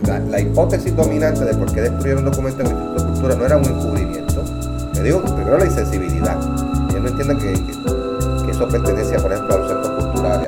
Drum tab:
SH |x-xxxxxxxxxxxxxx|x-xxxxxxxxxxxxxx|x-xxxxxxxxxxxxxx|x-xxxxxxxxxxxxxx|
BD |o-----o---o---o-|o-----o-o-o-----|o-----o---o---o-|o-----o-o-o--o--|